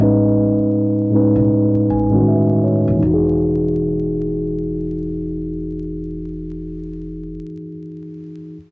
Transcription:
Already playing: tine electric piano A2 D#5
0.00 upright bass A1, tine electric piano G#3 C#4 D#4 B4
1.10 tine electric piano A2 G#3 C#4
1.15 tine electric piano D#4 B4
1.36 upright bass B1
1.74 muted upright bass stroke
1.90 upright bass A1, tine electric piano G#5
2.10 tine electric piano A2 G#3 C#4
2.14 tine electric piano D#3 F#4
2.28 tine electric piano E5
2.64 tine electric piano C#5
2.88 upright bass D#1
2.93 tine electric piano E3
3.00 upright bass E1, tine electric piano D#4
3.07 tine electric piano F#4
3.14 tine electric piano G#4

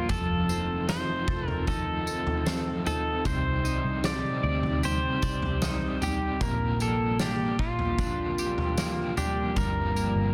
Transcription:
Already playing: clean electric guitar F3 F4, overdriven electric guitar A#3, pedal steel guitar F4, ambient pad F4
0.09 picked electric bass F1, ambient pad D#3 A3 C4, overdriven electric guitar F3 C4 D#4 A4, pedal steel guitar A4, kick, floor tom, tambourine
0.48 overdriven electric guitar D#4 A4, tambourine
0.52 overdriven electric guitar C4
0.87 overdriven electric guitar F3 C4 D#4 A4, pedal steel guitar C5, snare, tambourine
1.27 picked electric bass F1, overdriven electric guitar D#4 A4, kick, floor tom
1.31 overdriven electric guitar C4
1.48 pedal steel guitar A#4, floor tom
1.67 overdriven electric guitar F3 C4 D#4 A4, pedal steel guitar A4, kick, floor tom, tambourine
2.06 overdriven electric guitar D#4 A4, tambourine
2.11 overdriven electric guitar C4
2.27 floor tom
2.45 overdriven electric guitar F3 C4 D#4, snare, tambourine
2.50 overdriven electric guitar A4
2.84 overdriven electric guitar D#4 A4, pedal steel guitar A4, floor tom, tambourine
2.89 overdriven electric guitar C4
3.24 picked electric bass C2, overdriven electric guitar C3 G3 C4 D#4 G4 D5, ambient pad C3 G3 D#4, pedal steel guitar C5, kick, floor tom, tambourine
3.64 overdriven electric guitar D#4 G4 D5, tambourine
3.68 overdriven electric guitar C4
3.84 picked electric bass C2
4.03 overdriven electric guitar C4 D#4 G4, pedal steel guitar D5, snare, tambourine
4.07 overdriven electric guitar D5
4.43 picked electric bass D2, overdriven electric guitar D#4 G4 D5
4.47 overdriven electric guitar C4
4.63 floor tom
4.83 overdriven electric guitar C3 G3 C4 D#4 G4 D5, pedal steel guitar C5, floor tom, tambourine
5.22 picked electric bass C2, overdriven electric guitar D#4 G4 D5, kick, tambourine
5.26 overdriven electric guitar C4
5.42 floor tom
5.61 overdriven electric guitar C4 D#4 G4, snare, tambourine
5.65 overdriven electric guitar D5
6.00 overdriven electric guitar D#4 G4 D5, pedal steel guitar G4, floor tom, tambourine
6.05 overdriven electric guitar C4
6.40 picked electric bass A#1, overdriven electric guitar A#2 D3 F3 A#3 D4 G4, ambient pad A#3 F4, pedal steel guitar A#4, kick, floor tom, tambourine
6.79 overdriven electric guitar A#3 D4 G4, pedal steel guitar A4, tambourine
6.84 overdriven electric guitar F3
7.19 overdriven electric guitar F3 A#3 D4, pedal steel guitar G4, snare, tambourine
7.23 overdriven electric guitar G4
7.58 picked electric bass A#1, overdriven electric guitar A#3 D4 G4, clean electric guitar F4, pedal steel guitar F4, kick
7.63 overdriven electric guitar F3
7.79 clean electric guitar G4, floor tom
7.98 overdriven electric guitar A#2 D3 F3 A#3 D4 G4, kick, floor tom, tambourine
8.37 overdriven electric guitar A#3 D4 G4, tambourine
8.42 overdriven electric guitar F3
8.58 floor tom
8.77 overdriven electric guitar F3 A#3 D4, snare, tambourine
8.82 overdriven electric guitar G4
9.16 overdriven electric guitar A#3 D4 G4, pedal steel guitar G4, floor tom, tambourine
9.20 overdriven electric guitar F3
9.56 picked electric bass G1, overdriven electric guitar G2 D3 F3 A#3 F4 G4, ambient pad A#3 F4, pedal steel guitar A#4, kick, floor tom, tambourine
9.96 overdriven electric guitar A#3 F4 G4, tambourine
10.00 overdriven electric guitar F3
10.16 picked electric bass G1

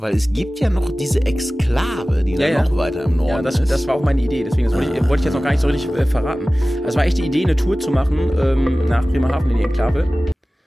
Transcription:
0.13 kalimba D4, kick, shaker
0.27 shaker
0.37 kalimba A4
0.52 shaker
0.62 kalimba D4, kick, shaker
0.76 kalimba F4, shaker
1.00 kalimba A4, shaker
1.10 kalimba C4, kick, shaker
1.25 shaker
1.35 kalimba D4
1.49 shaker
1.59 kalimba D4, kick, shaker
1.73 kalimba F4, shaker
1.98 kalimba A4, shaker
2.08 kalimba D4, kick, shaker
2.22 shaker
2.32 kalimba A4
2.47 shaker
2.57 kalimba D4, kick, shaker
2.71 kalimba F4, shaker
2.96 kalimba A4, shaker
3.06 kalimba C4, kick, shaker
3.20 shaker
3.30 kalimba D4
3.44 shaker
3.55 kalimba D4, kick, shaker
3.69 kalimba F4, shaker
3.93 kalimba A4, shaker
4.03 kalimba D4, kick, shaker
4.18 shaker
4.28 kalimba A4
4.42 shaker
4.52 kalimba D4, kick, shaker
4.66 kalimba F4, shaker
4.91 kalimba A4, shaker
5.01 kalimba C4, kick, shaker
5.15 shaker
5.25 kalimba D4
5.39 shaker
5.50 kalimba D4, kick, shaker
5.64 kalimba F4, shaker
5.88 kalimba A4, shaker
5.98 kalimba D4, kick, shaker
6.13 shaker
6.23 kalimba A4
6.37 shaker
6.47 kalimba D4, kick, shaker
6.61 kalimba F4, shaker
6.86 kalimba A4, shaker
6.96 kalimba C4, kick, shaker
7.10 shaker
7.20 kalimba D4
7.34 shaker
7.45 kalimba D4, kick, shaker
7.59 kalimba F4, shaker
7.83 kalimba A4, shaker
7.93 analog synth bass D2, kalimba D4, kick, closed hi-hat, shaker
8.08 shaker
8.18 kalimba A4
8.32 analog synth bass D2, closed hi-hat, shaker
8.42 kalimba D4, kick, closed hi-hat, shaker
8.56 kalimba F4, shaker
8.67 analog synth bass D2, cross-stick
8.81 kalimba A4, closed hi-hat, shaker
8.91 kalimba C4, kick, closed hi-hat, shaker
9.05 analog synth bass D2, shaker
9.15 kalimba D4
9.30 cross-stick, closed hi-hat, shaker
9.40 kalimba D4, kick, closed hi-hat, shaker
9.53 analog synth bass A1, kalimba F4, shaker
9.64 cross-stick
9.78 kalimba A4, closed hi-hat, shaker
9.88 analog synth bass D2, kalimba D4, kick, closed hi-hat, shaker
10.03 shaker
10.13 kalimba A4
10.27 analog synth bass D2, closed hi-hat, shaker

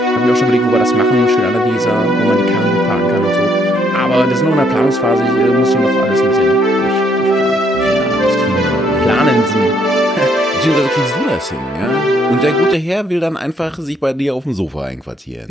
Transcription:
Already playing: analog synth pad B3 D#4 F#4
0.00 supersaw synth F#4
0.16 supersaw synth F#4
0.67 supersaw synth F#4
1.69 analog synth pad F3 G3 D4 G4, supersaw synth B4
3.22 supersaw synth D5
3.72 analog synth pad G3 C4 E4, supersaw synth C5
4.11 supersaw synth B4
4.49 supersaw synth A4
4.74 supersaw synth G4
5.76 supersaw synth C5
6.10 supersaw synth G4
6.27 supersaw synth G4
6.61 supersaw synth A4
6.78 supersaw synth G4
7.28 supersaw synth E5
7.79 analog synth pad B2 A3 D4 A4, supersaw synth D5
8.10 supersaw synth D5
8.17 supersaw synth C5
8.55 supersaw synth B4
8.80 supersaw synth A4
9.82 analog synth pad E4, supersaw synth D5
10.16 supersaw synth C5
10.33 supersaw synth D5
10.67 supersaw synth C5
10.84 supersaw synth B4
11.86 analog synth pad B3 E4 G4, supersaw synth G4
12.37 supersaw synth G4

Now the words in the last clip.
Habe mir auch schon überlegt, wo wir das machen. Schön an der Weser, wo man die Karren gut parken kann und so. Aber das ist noch in der Planungsphase. Ich äh, muss hier noch alles ein bisschen durch, durchplanen. ja, das kriegen wir doch aber hin. Planensen. Beziehungsweise kriegst du das hin, ja? Und der gute Herr will dann einfach sich bei dir auf dem Sofa einquartieren.